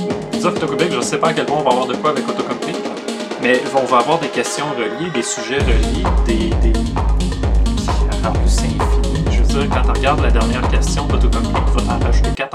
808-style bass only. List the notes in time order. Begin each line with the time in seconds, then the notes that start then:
5.72 G#1
5.83 G#1
5.95 G#1
6.18 G#1
6.29 G#1
6.40 G#1
6.63 G#1
6.75 G#1
6.86 G#1
7.09 G#1
7.20 G#1
7.32 G#1
7.55 G#1
7.66 G#1
7.78 G#1
8.01 G#1
8.12 G#1
8.24 G#1
8.46 G#1
8.58 G#1
8.69 G#1
8.92 G#1
9.03 G#1
9.15 G#1
9.38 G#1
9.49 G#1
9.61 G#1
9.84 G#1
9.95 G#1
10.07 G#1
10.30 G#1
10.41 G#1
10.53 G#1
10.75 G#1
10.87 G#1
10.98 G#1
11.21 G#1
11.32 G#1
11.44 G#1
11.67 G#1
11.78 G#1
11.90 G#1
12.13 G#1
12.24 G#1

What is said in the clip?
Pizza faite au Québec, je ne sais pas à quel point on va avoir de quoi avec autocomplete, mais on va avoir des questions reliées, des sujets reliés, des, en plus, c'est infini. Je veux dire, quand tu regardes la dernière question d'autocomplete, il faut t'en rajouter quatre